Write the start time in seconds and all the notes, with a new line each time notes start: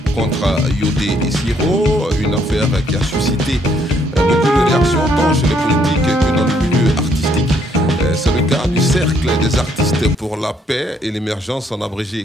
0.05 F1 D#4 G#4, kick, closed hi-hat, shekere
0.18 D3 F3 A#3 D#4 G#4, closed hi-hat, claves, shekere
0.32 snare, closed hi-hat, high conga, shekere
0.45 D#2, kick, snare, closed hi-hat, high conga, shekere
0.57 C3, closed hi-hat, claves, shekere
0.71 kick, closed hi-hat, shekere
0.83 F1 D#3, snare, open hi-hat, high conga, shekere
0.96 kick, snare, shekere
1.07 C2 F3 A#3 D#4 G#4, closed hi-hat, high conga, claves, shekere
1.21 C3, closed hi-hat, high conga, shekere
1.34 snare, closed hi-hat, shekere
1.47 F1, kick, snare, closed hi-hat, claves, shekere
1.59 D#3 F3 A#3 D#4 G#4, snare, closed hi-hat, shekere
1.72 closed hi-hat, high conga, shekere
1.86 D#2 D3, kick, closed hi-hat, high conga, claves, shekere
1.99 closed hi-hat, shekere
2.10 F1 D#4 G#4, kick, closed hi-hat, shekere
2.23 D3 F3 A#3 D#4 G#4, claves, shekere
2.37 closed hi-hat, high conga, shekere
2.50 D#2, kick, snare, closed hi-hat, high conga, shekere
2.62 C3, closed hi-hat, claves, shekere
2.75 kick, snare, closed hi-hat, shekere
2.88 F1 D#3, open hi-hat, high conga, shekere
3.00 kick, snare, closed hi-hat, shekere
3.13 C2 F3 A#3 D#4 G#4, closed hi-hat, high conga, claves, shekere
3.26 C3, closed hi-hat, high conga, shekere
3.39 snare, closed hi-hat, high conga, shekere
3.52 F1, kick, snare, claves, shekere
3.64 D#3 F3 A#3 D#4 G#4, closed hi-hat, high conga, shekere
3.78 closed hi-hat, low conga, shekere
3.91 D#2 D3, kick, closed hi-hat, low conga, claves, shekere
4.04 low conga, shekere
4.16 F2 F3 A#3 D#4 G#4 A#4, kick, closed hi-hat, shekere
4.29 D#3, snare, high conga, claves
4.42 G#4, snare, closed hi-hat, high conga
4.56 F3, kick, closed hi-hat, shekere
4.67 C3 F3 A#3 D#4 F4 G#4, snare, closed hi-hat, claves, shekere
4.81 D#2, kick, snare, high conga, low conga
4.93 D#3 D#4, open hi-hat, low conga, shekere
4.97 D#4
5.06 D#2 D4, kick, closed hi-hat, high conga, shekere
5.18 F3 A#3 D#4 A#4, closed hi-hat, high conga, claves, shekere
5.32 C3, shekere
5.44 D#2 D4, kick, snare, closed hi-hat, high conga, shekere
5.57 muted fingered electric bass stroke, snare, closed hi-hat, claves, shekere
5.69 F2 D#3 F3 A#3 D#4 G#4, closed hi-hat, high conga, shekere
5.85 snare
5.95 F2 D3 C4, kick, open hi-hat, low conga, claves, shekere
6.08 closed hi-hat, shekere
6.20 F2 F3 A#3 D#4 G#4, kick, closed hi-hat, shekere
6.34 D#3, snare, high conga, claves
6.47 snare, closed hi-hat, high conga
6.60 F3, kick, snare, closed hi-hat, shekere
6.72 C3 F3 A#3 D#4 G#4, snare, closed hi-hat, claves, shekere
6.85 D#2, kick, snare, high conga, low conga
6.98 D#3, open hi-hat, low conga, shekere
7.10 D#2, kick, high conga, shekere
7.23 F3 A#3 D#4 G#4, snare, closed hi-hat, high conga, claves, shekere
7.37 C3, shekere
7.49 D#2, kick, snare, closed hi-hat, high conga, shekere
7.62 muted fingered electric bass stroke, claves, shekere
7.74 F2 D#3 F3 A#3 D#4 G#4 G#5, closed hi-hat, high conga, shekere
7.89 snare
8.00 F2 D3 C5, kick, closed hi-hat, low conga, claves, shekere
8.13 closed hi-hat, shekere
8.26 F2 F3 A#3 D#4 G#4, kick, snare, closed hi-hat, shekere
8.38 D#3, high conga, claves
8.51 snare, closed hi-hat, high conga
8.64 F3, kick, closed hi-hat, shekere
8.76 C3 F3 A#3 D#4 G#4, closed hi-hat, claves, shekere
8.89 D#2, kick, snare, high conga, low conga
9.02 D#3, open hi-hat, low conga, shekere
9.15 D#2, kick, closed hi-hat, shekere
9.27 F3 A#3 D#4 G#4, snare, closed hi-hat, claves, shekere
9.41 C3, shekere
9.53 D#2, kick, snare, closed hi-hat, high conga, shekere
9.66 snare, closed hi-hat, claves, shekere
9.78 F2 D#3 F3 A#3 D#4 G#4, closed hi-hat, high conga, shekere
9.93 snare
10.04 F2 D3, kick, open hi-hat, low conga, claves, shekere